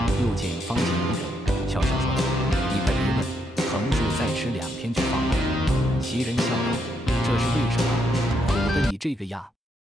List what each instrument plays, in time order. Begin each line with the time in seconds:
0.07 picked electric bass G1, distorted electric guitar G2, reed electric piano D4 G4 B4, kick, closed hi-hat
0.42 closed hi-hat
0.60 closed hi-hat
0.76 picked electric bass F2, distorted electric guitar F3, reed electric piano D4 G4 B4, snare, closed hi-hat, tambourine
1.10 muted overdriven electric guitar stroke, muted picked electric bass stroke, muted distorted electric guitar stroke, closed hi-hat
1.47 picked electric bass G1, distorted electric guitar G2, reed electric piano D4 G4 B4, kick, closed hi-hat
1.82 picked electric bass C2, distorted electric guitar C3, kick, closed hi-hat
2.16 reed electric piano D4 G4 B4, snare, closed hi-hat, tambourine
2.50 picked electric bass F2, distorted electric guitar F3, kick, closed hi-hat
2.70 closed hi-hat
2.87 picked electric bass C2, distorted electric guitar C3, reed electric piano C4 G4 C5, kick, closed hi-hat
3.22 muted overdriven electric guitar stroke, muted distorted electric guitar stroke, closed hi-hat
3.57 reed electric piano C4 G4 C5, snare, closed hi-hat, tambourine
3.92 picked electric bass D#2, distorted electric guitar D#3, kick, closed hi-hat
4.10 closed hi-hat
4.27 reed electric piano C4 G4 C5, closed hi-hat
4.62 closed hi-hat
4.96 picked electric bass C2, distorted electric guitar C3, reed electric piano C4 G4 C5, snare, closed hi-hat, tambourine
5.32 picked electric bass D#2, distorted electric guitar D#3, kick, closed hi-hat
5.67 picked electric bass C2, distorted electric guitar C3, reed electric piano C4 G4 C5, kick, closed hi-hat
6.03 closed hi-hat
6.20 closed hi-hat
6.37 picked electric bass A#2, distorted electric guitar A#3, reed electric piano C4 G4 C5, snare, closed hi-hat, tambourine
6.72 muted distorted electric guitar stroke, muted picked electric bass stroke, muted overdriven electric guitar stroke, closed hi-hat
7.07 picked electric bass A#1, distorted electric guitar A#2, reed electric piano C4 G4 C5, kick, closed hi-hat
7.43 closed hi-hat
7.78 reed electric piano C4 G4 C5, snare, closed hi-hat, tambourine
8.14 snare
8.31 floor tom
8.48 picked electric bass G1, distorted electric guitar G2, twelve-string acoustic guitar G2 E3 G3 B3 D4 G4, overdriven electric guitar G3, lead electric guitar F5, kick, closed hi-hat
8.66 lead electric guitar G5, tambourine
8.84 picked electric bass D2, distorted electric guitar G3, twelve-string acoustic guitar G3 B3 D4 G4, overdriven electric guitar B3, lead electric guitar F5, kick, closed hi-hat, tambourine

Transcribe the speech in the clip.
又见方进无人，悄悄说道：“你快别问，横竖再迟两天就放了。”袭人笑道。这是为什么？唬得你这个样。